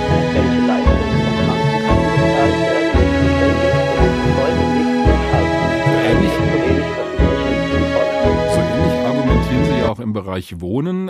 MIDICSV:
0, 0, Header, 1, 10, 480
1, 0, Start_track
1, 0, Tempo, 522193
1, 788, Time_signature, 4, 2, 24, 8
1, 3670, Tempo, 529568
1, 9014, End_track
2, 0, Start_track
2, 0, Title_t, "Violin section"
2, 0, Program_c, 0, 48
2, 0, Note_on_c, 0, 75, 78
2, 0, Note_on_c, 0, 80, 73
2, 750, Note_off_c, 0, 75, 0
2, 754, Note_off_c, 0, 80, 0
2, 784, Note_on_c, 0, 81, 79
2, 790, Note_on_c, 0, 76, 79
2, 2697, Note_on_c, 0, 80, 85
2, 2706, Note_off_c, 0, 81, 0
2, 4601, Note_off_c, 0, 76, 0
2, 4628, Note_on_c, 0, 75, 66
2, 6345, Note_off_c, 0, 80, 0
2, 6565, Note_on_c, 0, 80, 63
2, 8437, Note_off_c, 0, 75, 0
2, 8438, Note_off_c, 0, 80, 0
2, 8461, Note_on_c, 0, 73, 68
2, 8466, Note_on_c, 0, 76, 71
2, 9014, Note_off_c, 0, 73, 0
2, 9014, Note_off_c, 0, 76, 0
2, 9014, End_track
3, 0, Start_track
3, 0, Title_t, "French horn section"
3, 0, Program_c, 1, 60
3, 0, Note_on_c, 1, 68, 81
3, 0, Note_on_c, 1, 71, 77
3, 746, Note_off_c, 1, 68, 0
3, 746, Note_off_c, 1, 71, 0
3, 780, Note_on_c, 1, 73, 80
3, 782, Note_on_c, 1, 69, 88
3, 2668, Note_off_c, 1, 73, 0
3, 2669, Note_off_c, 1, 69, 0
3, 2710, Note_on_c, 1, 68, 87
3, 2715, Note_on_c, 1, 71, 90
3, 4603, Note_off_c, 1, 71, 0
3, 4631, Note_on_c, 1, 73, 72
3, 6290, Note_off_c, 1, 73, 0
3, 6293, Note_off_c, 1, 68, 0
3, 6555, Note_on_c, 1, 75, 62
3, 6561, Note_on_c, 1, 68, 65
3, 8433, Note_off_c, 1, 75, 0
3, 8437, Note_off_c, 1, 68, 0
3, 8478, Note_on_c, 1, 69, 65
3, 8489, Note_on_c, 1, 73, 67
3, 9014, Note_off_c, 1, 69, 0
3, 9014, Note_off_c, 1, 73, 0
3, 9014, End_track
4, 0, Start_track
4, 0, Title_t, "Violin section"
4, 0, Program_c, 2, 48
4, 0, Note_on_c, 2, 71, 70
4, 791, Note_on_c, 2, 69, 83
4, 795, Note_off_c, 2, 71, 0
4, 1753, Note_off_c, 2, 69, 0
4, 1753, Note_on_c, 2, 76, 93
4, 2709, Note_off_c, 2, 76, 0
4, 2709, Note_on_c, 2, 73, 97
4, 3650, Note_off_c, 2, 73, 0
4, 3680, Note_on_c, 2, 71, 65
4, 4622, Note_off_c, 2, 71, 0
4, 4634, Note_on_c, 2, 76, 68
4, 6294, Note_off_c, 2, 76, 0
4, 6566, Note_on_c, 2, 73, 73
4, 7487, Note_off_c, 2, 73, 0
4, 7515, Note_on_c, 2, 71, 55
4, 8472, Note_off_c, 2, 71, 0
4, 8480, Note_on_c, 2, 69, 63
4, 9014, Note_off_c, 2, 69, 0
4, 9014, End_track
5, 0, Start_track
5, 0, Title_t, "Viola section"
5, 0, Program_c, 3, 48
5, 61, Note_on_c, 3, 68, 52
5, 135, Note_off_c, 3, 68, 0
5, 313, Note_on_c, 3, 63, 64
5, 313, Note_on_c, 3, 68, 60
5, 386, Note_off_c, 3, 63, 0
5, 386, Note_off_c, 3, 68, 0
5, 785, Note_on_c, 3, 73, 79
5, 789, Note_off_c, 3, 73, 0
5, 789, Note_on_c, 3, 73, 72
5, 1011, Note_off_c, 3, 73, 0
5, 1031, Note_on_c, 3, 69, 52
5, 1034, Note_on_c, 3, 73, 49
5, 1105, Note_off_c, 3, 69, 0
5, 1108, Note_off_c, 3, 73, 0
5, 1258, Note_on_c, 3, 64, 60
5, 1259, Note_on_c, 3, 73, 65
5, 1331, Note_off_c, 3, 64, 0
5, 1332, Note_off_c, 3, 73, 0
5, 1742, Note_on_c, 3, 73, 72
5, 1743, Note_off_c, 3, 73, 0
5, 1743, Note_on_c, 3, 73, 83
5, 1969, Note_off_c, 3, 73, 0
5, 1977, Note_on_c, 3, 69, 69
5, 1979, Note_on_c, 3, 73, 64
5, 2050, Note_off_c, 3, 69, 0
5, 2052, Note_off_c, 3, 73, 0
5, 2215, Note_on_c, 3, 64, 64
5, 2216, Note_on_c, 3, 73, 56
5, 2288, Note_off_c, 3, 64, 0
5, 2290, Note_off_c, 3, 73, 0
5, 2705, Note_on_c, 3, 66, 86
5, 2705, Note_on_c, 3, 71, 82
5, 2929, Note_off_c, 3, 66, 0
5, 2929, Note_off_c, 3, 71, 0
5, 2949, Note_on_c, 3, 66, 55
5, 2954, Note_on_c, 3, 68, 61
5, 3022, Note_off_c, 3, 66, 0
5, 3028, Note_off_c, 3, 68, 0
5, 3184, Note_on_c, 3, 66, 59
5, 3186, Note_off_c, 3, 66, 0
5, 3186, Note_on_c, 3, 66, 54
5, 3259, Note_off_c, 3, 66, 0
5, 3667, Note_on_c, 3, 71, 76
5, 3668, Note_on_c, 3, 66, 84
5, 3890, Note_off_c, 3, 66, 0
5, 3890, Note_off_c, 3, 71, 0
5, 3905, Note_on_c, 3, 66, 55
5, 3911, Note_on_c, 3, 68, 58
5, 3977, Note_off_c, 3, 66, 0
5, 3983, Note_off_c, 3, 68, 0
5, 4144, Note_on_c, 3, 66, 49
5, 4147, Note_off_c, 3, 66, 0
5, 4147, Note_on_c, 3, 66, 56
5, 4220, Note_off_c, 3, 66, 0
5, 4633, Note_on_c, 3, 68, 63
5, 4637, Note_on_c, 3, 73, 60
5, 4860, Note_off_c, 3, 68, 0
5, 4863, Note_off_c, 3, 73, 0
5, 4881, Note_on_c, 3, 68, 45
5, 4885, Note_off_c, 3, 68, 0
5, 4885, Note_on_c, 3, 68, 44
5, 4958, Note_off_c, 3, 68, 0
5, 5111, Note_on_c, 3, 68, 60
5, 5340, Note_off_c, 3, 68, 0
5, 5364, Note_on_c, 3, 71, 63
5, 5605, Note_on_c, 3, 73, 60
5, 5606, Note_off_c, 3, 71, 0
5, 5844, Note_on_c, 3, 69, 64
5, 5847, Note_off_c, 3, 73, 0
5, 6076, Note_on_c, 3, 68, 53
5, 6086, Note_off_c, 3, 69, 0
5, 6319, Note_on_c, 3, 66, 54
5, 6323, Note_off_c, 3, 68, 0
5, 6564, Note_off_c, 3, 66, 0
5, 6567, Note_on_c, 3, 71, 70
5, 6571, Note_on_c, 3, 68, 71
5, 6788, Note_off_c, 3, 68, 0
5, 6791, Note_off_c, 3, 71, 0
5, 6799, Note_on_c, 3, 68, 38
5, 6800, Note_off_c, 3, 68, 0
5, 6800, Note_on_c, 3, 68, 42
5, 6872, Note_off_c, 3, 68, 0
5, 7039, Note_on_c, 3, 63, 46
5, 7041, Note_on_c, 3, 68, 41
5, 7112, Note_off_c, 3, 63, 0
5, 7114, Note_off_c, 3, 68, 0
5, 7515, Note_on_c, 3, 71, 64
5, 7517, Note_on_c, 3, 68, 62
5, 7742, Note_off_c, 3, 71, 0
5, 7743, Note_off_c, 3, 68, 0
5, 7763, Note_on_c, 3, 68, 51
5, 7766, Note_off_c, 3, 68, 0
5, 7766, Note_on_c, 3, 68, 45
5, 7839, Note_off_c, 3, 68, 0
5, 8008, Note_on_c, 3, 63, 47
5, 8009, Note_on_c, 3, 68, 47
5, 8081, Note_off_c, 3, 63, 0
5, 8081, Note_off_c, 3, 68, 0
5, 8472, Note_on_c, 3, 69, 62
5, 8475, Note_on_c, 3, 73, 64
5, 8694, Note_off_c, 3, 69, 0
5, 8695, Note_off_c, 3, 73, 0
5, 8719, Note_on_c, 3, 69, 45
5, 8722, Note_off_c, 3, 69, 0
5, 8722, Note_on_c, 3, 69, 44
5, 8794, Note_off_c, 3, 69, 0
5, 8961, Note_on_c, 3, 64, 44
5, 8963, Note_on_c, 3, 69, 45
5, 9014, Note_off_c, 3, 64, 0
5, 9014, Note_off_c, 3, 69, 0
5, 9014, End_track
6, 0, Start_track
6, 0, Title_t, "Cello section"
6, 0, Program_c, 4, 48
6, 0, Note_on_c, 4, 59, 81
6, 790, Note_off_c, 4, 59, 0
6, 791, Note_on_c, 4, 57, 90
6, 1734, Note_off_c, 4, 57, 0
6, 1752, Note_on_c, 4, 64, 101
6, 2704, Note_on_c, 4, 61, 118
6, 2709, Note_off_c, 4, 64, 0
6, 3648, Note_off_c, 4, 61, 0
6, 3668, Note_on_c, 4, 59, 91
6, 4635, Note_off_c, 4, 59, 0
6, 4637, Note_on_c, 4, 64, 93
6, 6296, Note_off_c, 4, 64, 0
6, 6570, Note_on_c, 4, 61, 84
6, 7489, Note_off_c, 4, 61, 0
6, 7527, Note_on_c, 4, 59, 66
6, 8477, Note_on_c, 4, 57, 77
6, 8478, Note_off_c, 4, 59, 0
6, 9014, Note_off_c, 4, 57, 0
6, 9014, End_track
7, 0, Start_track
7, 0, Title_t, "Double bass section"
7, 0, Program_c, 5, 48
7, 71, Note_on_c, 5, 40, 57
7, 145, Note_off_c, 5, 40, 0
7, 311, Note_on_c, 5, 40, 64
7, 385, Note_off_c, 5, 40, 0
7, 794, Note_on_c, 5, 40, 80
7, 867, Note_off_c, 5, 40, 0
7, 1027, Note_on_c, 5, 40, 59
7, 1101, Note_off_c, 5, 40, 0
7, 1274, Note_on_c, 5, 40, 62
7, 1347, Note_off_c, 5, 40, 0
7, 1753, Note_on_c, 5, 40, 86
7, 1827, Note_off_c, 5, 40, 0
7, 1993, Note_on_c, 5, 40, 59
7, 2067, Note_off_c, 5, 40, 0
7, 2225, Note_on_c, 5, 40, 66
7, 2298, Note_off_c, 5, 40, 0
7, 2707, Note_on_c, 5, 40, 81
7, 2780, Note_off_c, 5, 40, 0
7, 2945, Note_on_c, 5, 40, 58
7, 3018, Note_off_c, 5, 40, 0
7, 3190, Note_on_c, 5, 40, 57
7, 3264, Note_off_c, 5, 40, 0
7, 3671, Note_on_c, 5, 40, 83
7, 3743, Note_off_c, 5, 40, 0
7, 3910, Note_on_c, 5, 40, 50
7, 3983, Note_off_c, 5, 40, 0
7, 4144, Note_on_c, 5, 40, 55
7, 4216, Note_off_c, 5, 40, 0
7, 4639, Note_on_c, 5, 40, 64
7, 4711, Note_off_c, 5, 40, 0
7, 4887, Note_on_c, 5, 40, 54
7, 4959, Note_off_c, 5, 40, 0
7, 5134, Note_on_c, 5, 40, 44
7, 5206, Note_off_c, 5, 40, 0
7, 5608, Note_on_c, 5, 40, 69
7, 5681, Note_off_c, 5, 40, 0
7, 5846, Note_on_c, 5, 40, 45
7, 5919, Note_off_c, 5, 40, 0
7, 6092, Note_on_c, 5, 40, 47
7, 6164, Note_off_c, 5, 40, 0
7, 6573, Note_on_c, 5, 40, 59
7, 6645, Note_off_c, 5, 40, 0
7, 6807, Note_on_c, 5, 40, 46
7, 6880, Note_off_c, 5, 40, 0
7, 7045, Note_on_c, 5, 40, 47
7, 7118, Note_off_c, 5, 40, 0
7, 7530, Note_on_c, 5, 40, 64
7, 7602, Note_off_c, 5, 40, 0
7, 7773, Note_on_c, 5, 40, 44
7, 7846, Note_off_c, 5, 40, 0
7, 8006, Note_on_c, 5, 40, 49
7, 8079, Note_off_c, 5, 40, 0
7, 8473, Note_on_c, 5, 40, 64
7, 8546, Note_off_c, 5, 40, 0
7, 8712, Note_on_c, 5, 40, 48
7, 8785, Note_off_c, 5, 40, 0
7, 8947, Note_on_c, 5, 40, 44
7, 9014, Note_off_c, 5, 40, 0
7, 9014, End_track
8, 0, Start_track
8, 0, Title_t, "Timpani"
8, 0, Program_c, 6, 47
8, 792, Note_on_c, 6, 40, 73
8, 1474, Note_off_c, 6, 40, 0
8, 2712, Note_on_c, 6, 40, 72
8, 3393, Note_off_c, 6, 40, 0
8, 9014, End_track
9, 0, Start_track
9, 0, Title_t, "Tuba"
9, 0, Program_c, 7, 58
9, 77, Note_on_c, 7, 28, 56
9, 171, Note_off_c, 7, 28, 0
9, 315, Note_on_c, 7, 28, 61
9, 410, Note_off_c, 7, 28, 0
9, 797, Note_on_c, 7, 28, 85
9, 891, Note_off_c, 7, 28, 0
9, 1038, Note_on_c, 7, 28, 51
9, 1132, Note_off_c, 7, 28, 0
9, 1271, Note_on_c, 7, 28, 56
9, 1367, Note_off_c, 7, 28, 0
9, 1751, Note_on_c, 7, 28, 83
9, 1847, Note_off_c, 7, 28, 0
9, 1995, Note_on_c, 7, 28, 61
9, 2090, Note_off_c, 7, 28, 0
9, 2231, Note_on_c, 7, 28, 63
9, 2327, Note_off_c, 7, 28, 0
9, 2713, Note_on_c, 7, 28, 73
9, 2808, Note_off_c, 7, 28, 0
9, 2950, Note_on_c, 7, 28, 51
9, 3045, Note_off_c, 7, 28, 0
9, 3192, Note_on_c, 7, 28, 63
9, 3287, Note_off_c, 7, 28, 0
9, 3667, Note_on_c, 7, 28, 77
9, 3763, Note_off_c, 7, 28, 0
9, 3905, Note_on_c, 7, 28, 53
9, 4001, Note_off_c, 7, 28, 0
9, 4150, Note_on_c, 7, 28, 57
9, 4246, Note_off_c, 7, 28, 0
9, 4632, Note_on_c, 7, 28, 61
9, 4730, Note_off_c, 7, 28, 0
9, 4882, Note_on_c, 7, 28, 44
9, 4978, Note_off_c, 7, 28, 0
9, 5111, Note_on_c, 7, 28, 52
9, 5210, Note_off_c, 7, 28, 0
9, 5600, Note_on_c, 7, 28, 67
9, 5698, Note_off_c, 7, 28, 0
9, 5842, Note_on_c, 7, 28, 45
9, 5939, Note_off_c, 7, 28, 0
9, 6090, Note_on_c, 7, 28, 51
9, 6186, Note_off_c, 7, 28, 0
9, 6565, Note_on_c, 7, 28, 61
9, 6662, Note_off_c, 7, 28, 0
9, 6803, Note_on_c, 7, 28, 38
9, 6900, Note_off_c, 7, 28, 0
9, 7043, Note_on_c, 7, 28, 45
9, 7139, Note_off_c, 7, 28, 0
9, 7518, Note_on_c, 7, 28, 62
9, 7615, Note_off_c, 7, 28, 0
9, 7760, Note_on_c, 7, 28, 45
9, 7856, Note_off_c, 7, 28, 0
9, 7993, Note_on_c, 7, 28, 51
9, 8090, Note_off_c, 7, 28, 0
9, 8468, Note_on_c, 7, 28, 63
9, 8564, Note_off_c, 7, 28, 0
9, 8709, Note_on_c, 7, 28, 42
9, 8804, Note_off_c, 7, 28, 0
9, 8948, Note_on_c, 7, 28, 49
9, 9014, Note_off_c, 7, 28, 0
9, 9014, End_track
10, 0, Start_track
10, 0, Title_t, "Taiko and cinematic ensemble drums"
10, 69, Note_on_c, 9, 47, 48
10, 161, Note_off_c, 9, 47, 0
10, 786, Note_on_c, 9, 41, 99
10, 877, Note_off_c, 9, 41, 0
10, 1025, Note_on_c, 9, 47, 47
10, 1116, Note_off_c, 9, 47, 0
10, 1504, Note_on_c, 9, 47, 46
10, 1596, Note_off_c, 9, 47, 0
10, 1744, Note_on_c, 9, 41, 71
10, 1836, Note_off_c, 9, 41, 0
10, 1985, Note_on_c, 9, 47, 53
10, 2077, Note_off_c, 9, 47, 0
10, 2697, Note_on_c, 9, 41, 92
10, 2789, Note_off_c, 9, 41, 0
10, 2943, Note_on_c, 9, 47, 46
10, 3035, Note_off_c, 9, 47, 0
10, 3420, Note_on_c, 9, 47, 44
10, 3512, Note_off_c, 9, 47, 0
10, 3663, Note_on_c, 9, 41, 79
10, 3754, Note_off_c, 9, 41, 0
10, 3899, Note_on_c, 9, 47, 48
10, 3990, Note_off_c, 9, 47, 0
10, 4630, Note_on_c, 9, 41, 92
10, 4721, Note_off_c, 9, 41, 0
10, 4878, Note_on_c, 9, 47, 44
10, 4969, Note_off_c, 9, 47, 0
10, 5357, Note_on_c, 9, 47, 44
10, 5448, Note_off_c, 9, 47, 0
10, 5598, Note_on_c, 9, 41, 72
10, 5688, Note_off_c, 9, 41, 0
10, 5842, Note_on_c, 9, 47, 43
10, 5932, Note_off_c, 9, 47, 0
10, 6566, Note_on_c, 9, 41, 100
10, 6656, Note_off_c, 9, 41, 0
10, 7518, Note_on_c, 9, 41, 70
10, 7609, Note_off_c, 9, 41, 0
10, 8472, Note_on_c, 9, 41, 90
10, 8563, Note_off_c, 9, 41, 0
10, 9014, End_track
0, 0, End_of_file